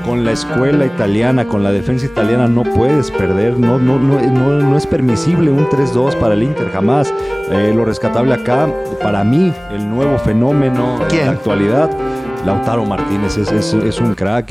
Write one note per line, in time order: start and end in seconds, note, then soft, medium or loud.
0.25 0.48 D3 medium
0.49 0.72 D#3 medium
0.73 1.03 F3 medium
1.21 2.14 A#3 medium
2.16 3.11 A3 medium
2.16 2.47 F4 medium
2.65 2.88 G4 medium
2.89 3.13 A4 medium
3.14 3.44 G3 medium
3.14 3.44 A#4 medium
3.63 3.86 F3 medium
3.63 3.93 A4 medium
3.87 5.05 D3 medium
4.11 4.35 G4 medium
4.35 4.59 F4 medium
4.60 4.90 G4 medium
5.08 5.32 E3 medium
5.08 5.39 A4 medium
5.33 5.57 F3 medium
5.58 5.82 G3 medium
5.58 5.88 B4 medium
5.81 6.06 F3 medium
6.07 6.38 E3 medium
6.07 6.38 C5 medium
6.56 6.80 F3 medium
6.56 6.87 A#4 medium
6.81 7.99 G3 medium
7.05 7.29 A4 medium
7.30 7.54 A#4 medium
7.54 7.85 C5 medium
8.03 8.34 A3 medium
8.03 8.27 A4 medium
8.28 8.52 A#4 medium
8.52 8.83 G3 medium
8.52 8.83 C5 medium
9.00 9.98 F3 medium
9.00 9.98 F5 medium
10.01 10.32 A#2 medium
10.01 10.98 D5 medium
10.50 10.75 C3 medium
10.76 11.00 D3 medium
11.00 11.31 D#3 medium
11.00 11.31 C5 medium
11.49 11.80 D3 medium
11.49 11.74 A#4 medium
11.74 12.93 G4 medium
11.99 12.23 C3 medium
12.23 12.47 A#2 medium
12.48 12.78 C3 medium
12.98 13.28 D3 medium
12.98 13.21 A4 medium
13.22 13.46 A#4 medium
13.47 13.77 E3 medium
13.47 13.71 C5 medium
13.72 13.95 A#4 medium
13.97 14.14 F3 medium
13.97 14.14 A4 medium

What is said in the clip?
Con la escuela italiana, con la defensa italiana, no puedes perder. No, no, no, no, no es permisible un 3-2 para el Inter, jamás. Eh, lo rescatable acá, para mí, el nuevo fenómeno ¿Quién? en la actualidad. Lautaro Martínez es, es- es un crack.